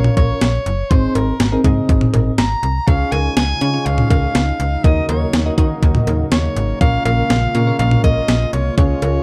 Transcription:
Already playing: synth keys C#4 F4 A#4 C#5, soprano saxophone C#5
0.04 mid tom
0.17 fm bass A#1, soprano saxophone C#5, kick, closed hi-hat, cowbell
0.41 fm bass A#1, snare, closed hi-hat
0.66 fm bass F#1, closed hi-hat
0.91 fm bass G#1, synth keys C4 D#4 G#4 C5, soprano saxophone C5, kick, closed hi-hat
1.15 fm bass G#1, soprano saxophone A#4, closed hi-hat, cowbell
1.40 fm bass G#1, snare, closed hi-hat
1.52 synth keys C4 D#4 G#4 A#4
1.64 fm bass G#2, synth keys C4 D#4 G#4 D#5, kick, closed hi-hat, mid tom
1.89 fm bass G#1, kick, closed hi-hat
2.01 mid tom
2.14 fm bass G#1, closed hi-hat, mid tom, cowbell
2.38 fm bass G#1, soprano saxophone A#5, snare, closed hi-hat
2.63 fm bass C2, closed hi-hat
2.87 fm bass C#2, analog synth pad C#3 F3 G#3 D#4, synth keys C#4 F4 G#4 C#5, soprano saxophone F5, kick, closed hi-hat
3.12 fm bass C#2, soprano saxophone G#5, closed hi-hat, cowbell
3.37 fm bass C#2, soprano saxophone G#5, snare, closed hi-hat
3.61 fm bass C#3, synth keys C#4 F4 G#4 C#5, closed hi-hat
3.74 synth keys C#4 F4 G#4 C#5
3.86 fm bass C#2, soprano saxophone F5, closed hi-hat
3.98 mid tom
4.10 fm bass C#2, soprano saxophone F5, kick, closed hi-hat, cowbell
4.35 fm bass C#2, snare, closed hi-hat
4.60 fm bass C#2, closed hi-hat
4.84 fm bass D#2, analog synth pad C#3 F#3 A#3, synth keys D#4 F#4 A#4 D#5, soprano saxophone D#5, kick, closed hi-hat
5.09 fm bass D#2, soprano saxophone C#5, closed hi-hat, cowbell
5.33 fm bass D#2, snare, closed hi-hat
5.46 synth keys D#4 F#4 A#4 D#5
5.58 fm bass D#3, synth keys D#4 F#4 A#4 D#5, kick, closed hi-hat
5.83 fm bass D#2, kick, closed hi-hat
5.95 mid tom
6.07 fm bass D#2, closed hi-hat, cowbell
6.32 fm bass D#2, soprano saxophone C#5, snare, closed hi-hat
6.56 fm bass G#1, closed hi-hat
6.81 fm bass A#1, analog synth pad G#3 F4, synth keys C#4 F4 A#4 C#5, soprano saxophone F5, kick, closed hi-hat
7.06 fm bass A#1, soprano saxophone F5, closed hi-hat, cowbell
7.30 fm bass A#1, snare, closed hi-hat
7.55 fm bass A#2, synth keys C#4 F4 A#4 C#5, closed hi-hat
7.67 synth keys C#4 F4 A#4 C#5
7.79 fm bass A#1, soprano saxophone F5, closed hi-hat
7.91 mid tom
8.04 fm bass A#1, soprano saxophone D#5, kick, closed hi-hat, cowbell
8.28 fm bass A#1, snare, closed hi-hat
8.53 fm bass C2, soprano saxophone C#5, closed hi-hat
8.78 fm bass C#2, analog synth pad F3 G#3, synth keys C#4 F4 G#4 C#5, soprano saxophone C#5, kick, closed hi-hat
9.02 fm bass C#2, closed hi-hat, cowbell

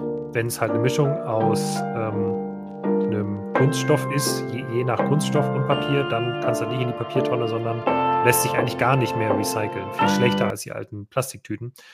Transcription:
Already playing: upright bass D2, felt piano D2 D3 A#3 D4 F4 D5
0.00 felt piano A#4
0.68 felt piano A#3 D4 F4 D5
1.05 felt piano E5
1.40 felt piano D2 D3 G3 D4 F4 A#4 G5, upright bass D2
1.76 felt piano A#4 F5
2.12 felt piano G3 D4 F4 A#4
2.83 felt piano G3 D4 F4 A#4
3.55 upright bass C2, felt piano C2 C3 A3 C4 F4 C5
4.25 felt piano A3 C4 F4 G4
4.98 felt piano C2 C3 E3 G3 C4 C5, upright bass C2
5.35 felt piano A4 D5 F5
5.71 felt piano D2 D3 A3 D4 F4 D5, upright bass D2, string section D3 A3 F4, pedal steel guitar F4
6.43 felt piano A3 D4 F4 A4 D5 E5
7.14 felt piano A3 D4 F4 A4 D5
7.86 felt piano F1 F2 A3 C4 F4 A4 C5 D5, upright bass F2, string section C3 A3, pedal steel guitar A4
8.57 felt piano A3 C4 F4 C5
8.62 felt piano F4 A4
9.29 felt piano A3 C4 F4 C5
9.99 felt piano G1 G2 G3 D4 F4 B4 D5 F5 A5, upright bass G2, string section F3 B3 G4, pedal steel guitar B4

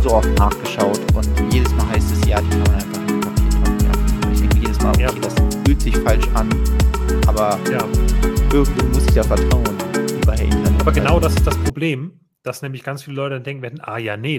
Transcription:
Already playing: 808-style bass B1, analog synth pad C#3 F#3 A3 F#4 B4
0.08 shaker
0.23 marimba A3 C#4 F#4 A4, shaker
0.37 kick, shaker
0.51 cross-stick, shaker
0.65 high timbale, shaker
0.80 marimba A3 C#4 F#4 A4, high timbale, shaker
0.94 shaker
1.08 808-style bass C#2, analog synth pad C#3 E3 G#3 E4 G#4, kick, shaker
1.23 shaker
1.37 marimba G#3 C#4 E4 G#4, shaker
1.51 808-style bass C#2, shaker
1.65 cross-stick, shaker
1.79 shaker
1.94 808-style bass E2, marimba G#3 C#4 E4 G#4, kick, cross-stick, shaker
2.08 shaker
2.23 kick, shaker
2.37 cross-stick, shaker
2.51 marimba G#3 C#4 E4 G#4, shaker
2.65 kick, shaker
2.80 shaker
2.94 shaker
3.08 marimba G#3 C#4 E4 G#4, shaker
3.22 cross-stick, shaker
3.37 808-style bass G#1, analog synth pad B2 D#3 D#4 G#4, shaker
3.51 shaker
3.65 marimba G#3 B3 D#4 G#4, shaker
3.79 808-style bass G#1, shaker
3.94 cross-stick, shaker
4.08 shaker
4.22 808-style bass B1, marimba G#3 B3 D#4 G#4, kick, cross-stick, shaker
4.36 shaker
4.51 kick, shaker
4.65 cross-stick, shaker
4.80 marimba G#3 B3 D#4 F#4, shaker
4.94 kick, shaker
5.08 cross-stick, shaker
5.23 high timbale, shaker
5.37 marimba G#3 B3 D#4 G#4, kick, high timbale, shaker
5.51 shaker
5.66 808-style bass F#1, analog synth pad C#3 F#3 A3 F#4 A4, kick, shaker
5.80 shaker
5.94 marimba A3 C#4 F#4 A4, shaker
6.08 808-style bass F#1, shaker
6.22 cross-stick, shaker
6.36 shaker
6.51 808-style bass B1, marimba A3 C#4 F#4 A4, kick, cross-stick, shaker
6.65 shaker
6.80 kick, shaker
6.94 cross-stick, shaker
7.08 marimba A3 C#4 F#4 A4, shaker
7.22 kick, shaker
7.37 shaker
7.51 shaker
7.65 marimba A3 C#4 F#4 A4, shaker
7.79 cross-stick, shaker
7.94 808-style bass F#1, shaker
8.08 shaker
8.23 marimba A3 C#4 F#4 A4, shaker
8.36 808-style bass F#1, shaker
8.51 cross-stick, shaker
8.65 shaker
8.79 808-style bass B1, marimba A3 C#4 F#4 A4, kick, cross-stick, shaker
8.93 shaker
9.08 kick, shaker
9.22 shaker
9.37 marimba A3 C#4 F#4 A4, shaker
9.51 kick, shaker
9.65 cross-stick, shaker
9.80 high timbale, shaker
9.94 marimba A3 C#4 F#4 A4, high timbale, shaker
10.08 shaker
10.23 808-style bass C#2, analog synth pad E3 G#3 E4 G#4, kick, shaker
10.37 shaker
10.51 marimba G#3 C#4 E4 G#4, shaker
10.65 808-style bass C#2, shaker
10.80 cross-stick, shaker
10.94 shaker
11.08 808-style bass E2, marimba G#3 C#4 E4 G#4, kick, cross-stick, shaker
11.22 shaker
11.37 kick, shaker
11.51 cross-stick, shaker
11.65 marimba G#3 C#4 E4 G#4, shaker

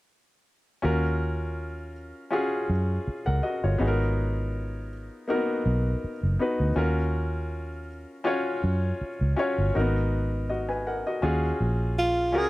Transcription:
0.82 fingered electric bass D#2, grand piano C#4 F4 F#4 A#4
2.31 grand piano C#4 F4 F#4 G#4
2.70 fingered electric bass F#2
3.08 muted fingered electric bass stroke
3.26 fingered electric bass C#2, grand piano A#4 F#5
3.43 grand piano F#4 D#5
3.64 fingered electric bass G1, grand piano F4 C#5
3.78 fingered electric bass G#1, grand piano B3 D#4 F#4 G#4
3.88 grand piano A#4
5.28 grand piano A#3 D#4 F#4 A#4
5.34 grand piano B3
5.66 fingered electric bass B1
6.04 muted fingered electric bass stroke
6.23 fingered electric bass F#1
6.39 grand piano B3 D#4 F#4 B4
6.60 fingered electric bass D2
6.76 fingered electric bass D#2, grand piano C#4 F4 F#4 A#4
8.24 grand piano C#4 F4 F#4 C#5
8.64 fingered electric bass F#2
9.01 muted fingered electric bass stroke
9.21 fingered electric bass C#2
9.36 grand piano C#4 F4 F#4 C#5
9.58 fingered electric bass G1
9.74 fingered electric bass G#1, grand piano A#3 D#4 F#4 A#4
9.80 grand piano B3
10.49 grand piano F#4 D#5
10.69 grand piano B4 G#5
10.87 grand piano A#4 F#5
11.07 grand piano F#4 D#5
11.22 fingered electric bass D#2, grand piano C#4 F4 F#4 G#4
11.61 fingered electric bass A#1
11.99 tenor saxophone F4
12.32 fingered electric bass C#2, grand piano C#4 F4 F#4 A#4
12.37 tenor saxophone G#4

